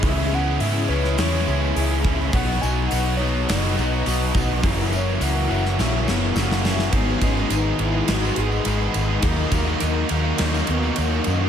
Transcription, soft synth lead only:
\new Staff \with { instrumentName = "Soft synth lead" } { \time 4/4 \key gis \minor \tempo 4 = 104 e''8 fis''8 e''8 b'8 cis''4 r4 | fis''8 gis''8 fis''8 cis''8 dis''4 r4 | r8 cis''8 fis''4 e''8 b8 ais8 cis'8 | b8 cis'8 dis'8 e'8 fis'8 gis'4 r8 |
r2 r8 b8 ais8 cis'8 | }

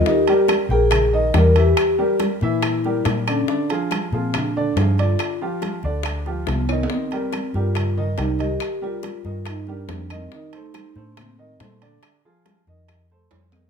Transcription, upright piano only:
\new Staff \with { instrumentName = "Upright piano" } { \time 4/4 \key c \minor \tempo 4 = 140 <ees ees' ees''>8 <g g' bes'>4 <bes bes' g''>4 <ees ees' ees''>8 <g g' bes'>8 <e e' e''>8~ | <e e' e''>8 <g g' bes'>4 <e e' e''>4 <g g' bes'>4 <d d' d''>8 | <d d' d''>8 <f f' aes'>4 <f f' aes'>4 <d d' d''>8 <f f' aes'>8 <d d' d''>8~ | <d d' d''>8 <f f' g'>4 <d d' d''>4 <f f' g'>4 <ees ees' ees''>8 |
<ees ees' ees''>8 <g g' bes'>4 <g g' bes'>4 <ees ees' ees''>8 <g g' bes'>8 <ees ees' ees''>8~ | <ees ees' ees''>8 <g g' bes'>4 <ees ees' ees''>4 <g g' bes'>4 <ees ees' ees''>8 | <ees ees' ees''>8 <a a' c''>4 <a a' c''>4 <ees ees' ees''>8 <a a' c''>8 <d d' d''>8~ | <d d' d''>8 <f f' aes'>4 <ees ees' ees''>4 <a a' c''>4 <ees ees' ees''>8 | }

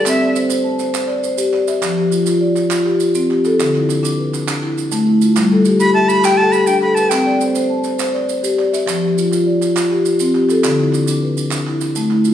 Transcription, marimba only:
\new Staff \with { instrumentName = "Marimba" } { \time 12/8 \key c \major \tempo 4. = 136 << { <a' b'>8 d''8 c''4 a''8 c''4 d''8 c''4 d''8 e''8~ | e''8 g'8 f'4 d''4. g'8 f'4 g'8 a'8~ | a'8 e'8 d'4 b'8 d'4 e'8 d'4 e'8 f'8~ | f'8 a'8 g'4 e''8 g'4 a'8 g'4 a'4~ |
a'8 d''8 c''4 a''8 c''4 d''8 c''4 d''8 e''8~ | e''8 g'8 f'4 d''8 f'4 g'8 f'4 g'8 a'8~ | a'8 e'8 d'4 b'8 d'4 e'8 d'4 e'8 f'8 | } \\ { c'4 r8 c''4 r8 c''4 r8 g'4 r8 | f4 r8 f'4 r8 f'4 r8 c'4 r8 | d4 r8 d'4 r8 d'4 r8 a4 r8 | g4 r8 g'4 r8 g'4 r8 d'4 r8 |
c'4 r8 c''4 r8 c''4 r8 g'4 r8 | f4 r8 f'4 r8 f'4 r8 c'4 r8 | d4 r8 d'4 r8 d'4 r8 a4 r8 | } >> }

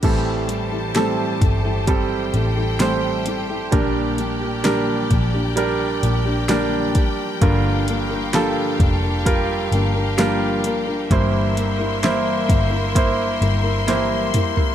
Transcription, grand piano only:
<<
  \new Staff \with { instrumentName = "Grand piano" } { \time 4/4 \key a \phrygian \tempo 4 = 65 <g c' a'>4 <g c' a'>4 <g c' a'>4 <g c' c''>4 | <g d' bes'>4 <g d' bes'>4 <g d' bes'>4 <g d' bes'>4 | <g f' bes'>4 <g f' a'>4 <g f' bes'>4 <g f' bes'>4 | <bes e' c''>4 <bes e' c''>4 <bes e' c''>4 <bes e' c''>4 | }
  \new Staff \with { instrumentName = "Grand piano" } { \clef bass \time 4/4 \key a \phrygian <a, e>4. r2 r8 | bes,4. r2 r8 | <g, d>4. r2 r8 | <g, g>4. r2 r8 | }
>>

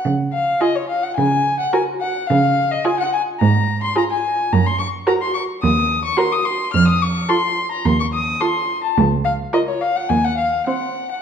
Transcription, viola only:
\new Staff \with { instrumentName = "Viola" } { \time 4/4 \key des \major \tempo 4 = 108 r4 f'4 r4 ges'4 | r4 f'4 r4 f'4 | \key f \phrygian r4 ges'4 r4 ges'4 | r4 f'4 r4 f'4 |
r4 f'4 r4 c'4 | }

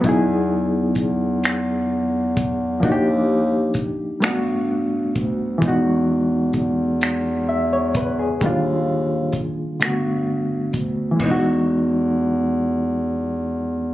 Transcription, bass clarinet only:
\new Staff \with { instrumentName = "Bass clarinet" } { \clef bass \time 6/8 \key e \major \tempo 4. = 43 e,4 e,2 | dis,4 r8 g,4 d,8 | e,4 e,2 | dis,4 r8 g,4 d,8 |
e,2. | }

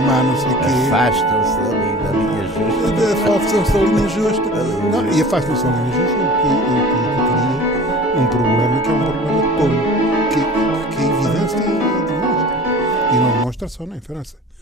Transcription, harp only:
\new Staff \with { instrumentName = "Harp" } { \time 3/4 \key a \lydian \tempo 4 = 107 <a' b' cis'' fis'' a''>8 a''16 cis''16 fis''8 a'16 a''16 fis''8 b'16 a''16 | a'8 gis''16 cis''16 e''8 gis'16 gis''16 e''8 a'16 gis''16 | a'8 gis''16 cis''16 e''8 gis'16 gis''16 e''8 a'16 gis''16 | b'8 a''16 cis''16 fis''8 a'16 a''16 fis''8 b'16 a''16 |
b'8 a''16 cis''16 fis''8 a'16 a''16 fis''8 b'16 a''16 | a'8 gis''16 cis''16 e''8 gis'16 gis''16 e''8 a'16 gis''16 | a'8 gis''16 cis''16 e''8 gis'16 gis''16 e''8 a'16 gis''16 | b'8 a''16 cis''16 fis''8 a'16 a''16 fis''8 b'16 a''16 | }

